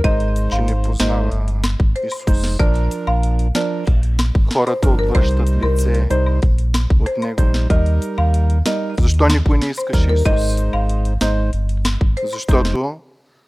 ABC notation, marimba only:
X:1
M:4/4
L:1/16
Q:1/4=94
K:Ablyd
V:1 name="Marimba"
e z2 f z2 e z4 z c3 z | d z2 f z2 d z6 c z B | c z2 B z2 c z4 z c3 z | e z2 f z2 e z6 c z B |
e z2 f z2 e z4 z c3 z |]